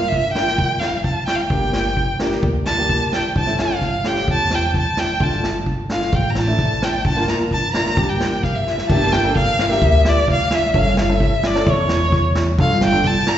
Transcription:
0.00 0.21 G1 medium
0.08 0.32 E5 medium
0.12 kick medium
0.12 snare soft
0.32 0.82 A#3 medium
0.32 0.82 D4 medium
0.32 0.81 G5 loud
0.32 snare medium
0.37 0.82 F4 medium
0.48 snare medium
0.58 1.14 F2 medium
0.58 kick medium
0.80 1.04 F5 medium
0.80 snare medium
0.93 snare soft
1.04 1.25 A5 medium
1.04 kick medium
1.26 1.37 G5 medium
1.26 snare medium
1.36 1.43 F5 medium
1.36 snare soft
1.41 2.43 G5 medium
1.50 2.06 G1 medium
1.50 1.86 A#3 medium
1.50 1.86 D4 medium
1.50 1.86 G4 medium
1.50 kick medium
1.73 snare medium
1.85 snare soft
1.97 kick medium
2.19 2.49 A#3 medium
2.19 2.49 D4 medium
2.19 2.50 G4 medium
2.19 snare medium
2.31 snare medium
2.43 2.98 D2 loud
2.43 kick loud
2.66 3.10 A5 loud
2.66 snare medium
2.78 3.07 A#3 medium
2.78 3.07 D4 medium
2.78 3.08 G4 medium
2.89 kick medium
2.89 snare soft
3.01 snare soft
3.13 3.35 G5 medium
3.13 snare medium
3.36 3.91 G1 medium
3.36 3.42 C#4 soft
3.36 3.42 E4 soft
3.36 3.58 A5 medium
3.36 kick medium
3.46 3.76 A3 medium
3.46 3.76 C#4 medium
3.46 3.76 E4 medium
3.46 snare soft
3.58 4.09 F5 medium
3.58 snare medium
3.70 snare soft
3.81 kick medium
3.81 snare soft
4.04 4.51 A3 medium
4.04 4.52 C#4 medium
4.04 4.52 G4 medium
4.04 4.30 G5 medium
4.04 snare medium
4.16 snare soft
4.28 4.83 E2 medium
4.28 kick medium
4.32 4.56 A5 medium
4.50 snare medium
4.55 4.76 G5 medium
4.62 snare soft
4.74 5.01 A5 medium
4.74 kick medium
4.74 snare soft
4.97 5.25 G5 medium
4.97 snare medium
5.20 5.76 G1 medium
5.20 5.55 A3 medium
5.20 5.56 D4 medium
5.20 5.56 F4 medium
5.20 5.45 A5 medium
5.20 kick medium
5.32 snare soft
5.44 snare medium
5.66 kick medium
5.89 6.19 A3 medium
5.89 6.19 D4 medium
5.89 6.19 F4 medium
5.89 6.16 F5 medium
5.89 snare medium
6.01 snare soft
6.13 6.68 A1 medium
6.13 6.32 G5 medium
6.13 kick loud
6.13 snare soft
6.30 6.40 A#5 medium
6.35 6.85 A5 medium
6.35 snare medium
6.47 6.76 A3 medium
6.47 6.76 D4 medium
6.47 6.77 E4 medium
6.47 snare soft
6.59 kick medium
6.59 snare soft
6.82 7.06 G5 medium
6.82 snare loud
7.05 7.60 G1 loud
7.05 7.12 D4 soft
7.05 7.12 F4 soft
7.05 7.28 A5 medium
7.05 kick medium
7.16 7.45 A#3 medium
7.16 7.46 D4 medium
7.16 7.46 F4 medium
7.16 snare soft
7.28 7.40 A#5 medium
7.28 snare medium
7.40 snare soft
7.51 7.74 A5 medium
7.51 kick medium
7.73 7.95 A#3 medium
7.73 7.96 D4 medium
7.73 7.98 F4 medium
7.73 7.99 A#5 loud
7.73 snare medium
7.86 snare soft
7.96 8.52 G1 medium
7.96 8.71 A#3 medium
7.96 8.71 D4 medium
7.96 8.71 G4 medium
7.96 8.11 A5 medium
7.96 kick loud
8.09 8.46 G5 medium
8.20 snare medium
8.32 snare soft
8.43 8.56 F5 medium
8.43 kick medium
8.43 snare soft
8.55 8.89 E5 medium
8.67 snare soft
8.78 snare medium
8.89 9.45 G1 loud
8.89 9.07 A#3 medium
8.89 9.07 D4 medium
8.89 9.07 G4 medium
8.89 9.14 A5 loud
8.89 kick medium
8.89 crash medium
9.01 snare soft
9.12 9.36 G5 medium
9.12 snare loud
9.24 9.47 A#3 medium
9.24 9.48 D4 medium
9.24 9.48 A4 medium
9.36 9.63 F5 loud
9.36 kick medium
9.36 snare soft
9.59 10.11 E5 loud
9.59 snare medium
9.69 10.16 A#3 medium
9.69 10.16 D4 medium
9.69 10.17 G4 medium
9.69 snare medium
9.82 10.75 D2 loud
9.82 kick medium
10.05 snare loud
10.09 10.30 D5 medium
10.17 snare soft
10.28 10.57 F5 medium
10.28 kick medium
10.28 snare soft
10.39 snare soft
10.51 snare loud
10.55 10.80 E5 medium
10.63 snare soft
10.74 11.29 G1 loud
10.74 10.92 C#4 medium
10.74 10.92 E4 medium
10.74 10.92 A4 medium
10.74 kick medium
10.78 10.99 F5 medium
10.86 snare soft
10.97 snare loud
11.01 11.48 E5 medium
11.09 11.31 C#4 medium
11.09 11.32 E4 medium
11.09 11.32 A4 medium
11.20 kick medium
11.43 11.71 D5 medium
11.43 snare medium
11.54 12.00 C#4 medium
11.54 12.01 E4 medium
11.54 12.01 A4 medium
11.54 snare medium
11.67 12.60 E2 loud
11.67 12.37 C#5 medium
11.67 kick loud
11.89 snare loud
12.12 kick medium
12.12 snare soft
12.35 snare medium
12.58 13.14 G1 loud
12.58 12.75 D4 medium
12.58 12.75 F4 medium
12.58 12.76 A4 medium
12.58 12.81 F5 loud
12.58 kick medium
12.70 snare soft
12.81 13.08 G5 loud
12.81 snare medium
12.92 13.15 D4 medium
12.92 13.15 F4 medium
12.92 13.16 A4 medium
12.92 snare soft
13.04 13.30 A5 loud
13.04 kick medium
13.27 13.37 A#5 loud
13.27 snare medium

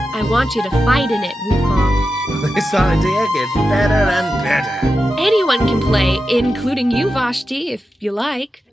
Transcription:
0.00 0.69 C6 loud
0.08 0.14 C6 loud
0.20 0.43 C2 medium
0.20 0.43 C3 medium
0.20 0.43 D#3 soft
0.20 0.43 G#3 soft
0.20 0.43 C4 soft
0.20 0.43 D#4 medium
0.20 0.43 G#4 soft
0.20 0.43 G#4 medium
0.20 0.43 C5 medium
0.20 0.57 A#5 loud
0.58 0.64 G#5 medium
0.71 0.94 A#1 medium
0.71 0.95 A#1 medium
0.71 0.94 A#2 medium
0.71 0.94 D3 medium
0.71 0.94 F3 medium
0.71 0.95 A#3 medium
0.71 0.95 D4 medium
0.71 0.95 F4 medium
0.71 0.95 A#4 medium
0.71 1.08 G5 loud
0.71 1.76 A#5 loud
1.11 1.24 G#5 loud
1.25 1.65 A#5 loud
1.50 1.72 F1 medium
1.50 1.72 F1 loud
1.50 1.72 F2 medium
1.50 1.72 D3 medium
1.50 1.72 F3 medium
1.50 1.72 A#3 medium
1.50 1.72 D4 medium
1.50 1.72 F4 medium
1.50 1.72 A#4 loud
1.64 1.75 C6 loud
1.76 1.98 G1 medium
1.76 1.98 G2 medium
1.76 1.98 D3 medium
1.76 1.98 G3 medium
1.76 1.98 B3 medium
1.76 1.98 D4 medium
1.76 1.98 G4 medium
1.76 1.98 B4 medium
1.76 2.24 B5 loud
1.76 2.67 D6 loud
2.27 2.49 D2 medium
2.27 2.49 D3 medium
2.27 2.49 G3 soft
2.27 2.49 B3 soft
2.27 2.49 D4 medium
2.27 2.49 G4 medium
2.27 2.49 G4 soft
2.27 2.49 B4 medium
2.55 2.93 G#5 loud
2.72 2.79 D6 medium
2.78 3.00 G#1 loud
2.78 3.00 G#2 medium
2.78 3.00 D#3 medium
2.78 3.00 G#3 medium
2.78 3.00 C4 medium
2.78 3.00 D#4 medium
2.78 3.00 F4 medium
2.78 3.00 G#4 medium
2.78 3.81 C6 loud
2.92 3.04 A#5 loud
3.05 3.40 C6 loud
3.44 3.56 A#5 loud
3.55 3.77 G#1 loud
3.55 3.77 G#1 medium
3.55 3.77 G#2 loud
3.55 3.77 D#3 medium
3.55 3.77 G#3 medium
3.55 3.77 C4 medium
3.55 3.77 D#4 medium
3.55 3.77 F4 medium
3.55 3.77 G#4 medium
3.55 3.92 G#5 loud
3.81 4.03 G1 medium
3.81 4.02 G2 medium
3.81 4.02 D3 medium
3.81 4.02 G3 medium
3.81 4.03 B3 medium
3.81 4.03 F4 medium
3.81 4.03 G4 loud
3.81 4.83 B5 loud
3.94 4.07 G5 loud
4.06 4.42 F5 loud
4.31 4.54 D2 medium
4.31 4.54 D3 medium
4.31 4.53 G3 soft
4.31 4.54 B3 soft
4.31 4.54 B3 medium
4.31 4.54 F4 medium
4.31 4.54 F4 soft
4.31 4.54 G4 medium
4.45 4.58 G#5 medium
4.59 4.94 G5 loud
4.82 5.04 C2 medium
4.82 5.05 C2 medium
4.82 5.04 C3 medium
4.82 5.04 D#3 medium
4.82 5.04 G3 medium
4.82 5.04 C4 medium
4.82 5.05 C4 medium
4.82 5.05 D#4 medium
4.82 5.04 G4 medium
4.82 5.05 G4 medium
4.82 6.39 C6 loud
4.97 5.09 F5 medium
5.10 5.45 D#5 medium
5.48 5.61 G5 medium
5.59 5.81 G1 medium
5.59 5.82 G1 medium
5.59 5.82 G2 medium
5.59 5.82 D#3 medium
5.59 5.82 G3 medium
5.59 5.82 C4 medium
5.59 5.82 D#4 medium
5.59 5.82 G4 medium
5.59 5.72 F5 medium
5.85 6.08 C2 medium
5.85 6.08 C3 medium
5.85 6.08 D#3 medium
5.85 6.08 G3 medium
5.85 6.08 C4 medium
5.85 6.09 D#4 medium
5.85 6.08 G4 medium
5.85 6.09 G4 medium
5.85 6.36 D#5 medium
6.39 6.61 G1 soft
6.39 6.61 G1 medium
6.39 6.61 G2 medium
6.39 6.61 D3 soft
6.39 6.61 G3 soft
6.39 6.61 B3 soft
6.39 6.61 F4 soft
6.39 6.62 G4 medium
6.39 6.91 G5 medium
6.92 7.14 C2 medium
6.92 7.14 G3 medium
6.92 7.14 C4 medium
6.92 7.14 C4 soft
6.92 7.14 D#4 soft
6.92 7.14 D#4 medium
6.92 7.14 G4 medium
6.92 7.16 G5 medium

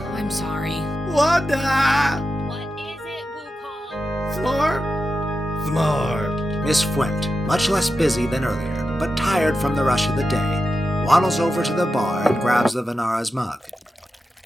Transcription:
0.04 2.47 G#1 soft
0.04 2.47 G#2 soft
0.04 2.47 D#3 soft
0.04 2.47 G#3 soft
0.04 2.47 C4 soft
0.04 2.49 G#4 medium
2.51 2.92 G#4 medium
2.98 3.38 A#4 medium
3.45 3.85 G#4 medium
3.91 7.48 G#1 medium
3.91 7.48 G#2 medium
3.91 7.48 D#3 medium
3.91 7.48 G#3 soft
3.91 7.48 D#4 soft
3.91 4.30 C5 medium
4.37 4.76 A#4 medium
4.83 5.22 G#4 medium
5.28 5.66 G#4 medium
5.72 6.60 G#4 medium
6.63 7.01 C5 medium
7.08 7.46 C5 medium
7.52 9.27 G1 medium
7.52 9.27 G2 medium
7.52 9.27 D#3 soft
7.52 9.27 A#3 soft
7.52 9.28 D#4 medium
7.52 7.90 A#4 medium
7.97 8.35 C#5 medium
8.42 8.80 C5 medium
8.88 9.25 A#4 medium
9.31 11.05 G#1 medium
9.31 11.05 G#2 medium
9.31 11.06 D#3 soft
9.31 11.05 G#3 medium
9.31 11.05 G#4 soft
9.31 9.69 C5 medium
9.76 10.14 D#5 loud
10.21 10.59 F5 loud
10.65 11.03 D#5 loud
11.09 12.70 C#3 medium
11.09 12.70 F3 medium
11.09 12.70 G#3 medium
11.09 12.70 G#4 medium
11.09 11.47 F5 loud
11.55 11.91 D#5 medium
11.98 12.34 C#5 loud
12.40 12.70 C#5 medium

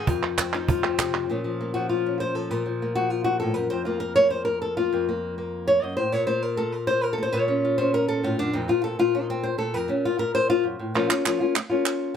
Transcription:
0.07 1.29 F2 medium
0.07 0.68 F4 loud
0.07 cajon bass medium
0.38 0.54 C4 medium
0.38 cajon slap loud
0.38 clap medium
0.53 1.28 F3 medium
0.53 0.85 D#4 medium
0.53 clap medium
0.68 1.30 F4 medium
0.68 cajon bass loud
0.85 1.14 C4 soft
0.98 1.27 C3 medium
0.98 cajon slap loud
0.98 clap medium
1.14 1.30 C4 soft
1.14 cajon slap soft
1.14 clap soft
1.29 2.49 A#2 medium
1.29 1.44 F3 soft
1.29 1.60 A#3 soft
1.29 2.05 C#4 soft
1.44 1.75 F3 medium
1.61 2.82 A#3 medium
1.74 2.34 F3 medium
1.74 1.89 F#4 medium
1.89 2.20 F4 medium
2.06 2.49 C#4 soft
2.20 2.35 C5 medium
2.35 2.65 F3 medium
2.35 2.51 A4 medium
2.51 3.72 A#2 medium
2.51 2.66 A#4 medium
2.66 2.96 F3 medium
2.82 3.73 A#3 medium
2.95 3.86 F3 medium
2.95 3.10 F#4 medium
3.10 3.24 F4 medium
3.24 3.39 F#4 loud
3.40 3.56 A2 medium
3.40 3.54 A4 medium
3.54 3.71 F#2 medium
3.54 3.70 A#4 medium
3.70 4.91 F2 medium
3.70 3.85 C5 medium
3.85 4.16 A#3 medium
3.85 4.00 F4 soft
4.00 4.15 A#4 medium
4.16 4.77 A#3 medium
4.16 4.30 C#5 loud
4.30 4.44 C5 medium
4.45 4.61 A#4 loud
4.62 4.77 A4 medium
4.77 4.93 A#3 medium
4.77 5.07 F4 medium
4.93 5.83 F2 medium
4.93 5.08 A#3 medium
5.09 5.37 A#3 medium
5.38 6.27 A#3 medium
5.68 5.82 C#5 loud
5.82 5.98 F#2 medium
5.82 5.96 D#5 loud
5.97 6.13 A2 medium
5.97 6.12 C5 medium
6.12 7.32 A#2 medium
6.12 6.26 C#5 medium
6.27 6.58 A#3 medium
6.27 6.42 C5 medium
6.42 6.58 A#4 medium
6.57 7.18 A#3 medium
6.57 6.73 A4 loud
6.72 6.87 A#4 medium
6.87 7.04 C5 loud
7.04 7.14 A#4 medium
7.13 7.23 A4 medium
7.18 7.48 A#3 medium
7.23 7.33 C5 medium
7.32 8.54 A#2 medium
7.32 7.78 C#5 medium
7.48 7.78 C#4 medium
7.65 8.24 F4 medium
7.78 8.39 C#4 medium
7.78 7.93 C5 loud
7.94 8.08 A#4 loud
8.08 8.24 A4 loud
8.23 8.39 A2 medium
8.23 8.39 F4 medium
8.39 8.54 F#2 medium
8.39 8.54 D4 loud
8.53 8.69 F2 medium
8.53 8.67 A#2 soft
8.53 9.29 C4 soft
8.53 8.69 D#4 medium
8.68 8.98 A#2 medium
8.68 8.83 F4 medium
8.84 8.99 A4 loud
8.99 9.57 A#2 medium
8.99 9.14 F4 loud
9.15 9.29 D#4 medium
9.30 9.45 C4 loud
9.43 9.58 C5 medium
9.58 9.74 A#2 medium
9.58 9.74 A4 loud
9.74 9.89 F2 medium
9.74 9.89 A#4 loud
9.88 10.17 A#2 medium
9.88 10.04 C#4 medium
10.05 10.19 F4 medium
10.18 10.93 A#2 medium
10.18 10.34 A#4 loud
10.35 10.49 C5 loud
10.50 10.65 F4 loud
10.63 10.79 F#2 medium
10.79 10.94 A2 medium
10.95 11.09 A#2 medium
10.95 11.09 F3 medium
10.95 11.09 A#3 medium
10.95 11.09 C#4 medium
10.95 11.08 F4 medium
11.09 11.24 A#3 soft
11.09 11.24 C#4 soft
11.09 11.24 F4 medium
11.09 clap medium
11.25 11.39 F3 medium
11.25 11.39 A#3 medium
11.25 11.40 C#4 medium
11.25 11.39 F4 medium
11.25 clap medium
11.40 11.55 A#3 soft
11.40 11.55 C#4 soft
11.40 11.54 F4 medium
11.55 muted nylon-string guitar stroke medium
11.55 clap medium
11.70 12.15 A#3 soft
11.70 12.14 C#4 medium
11.70 12.15 F4 medium
11.86 clap medium

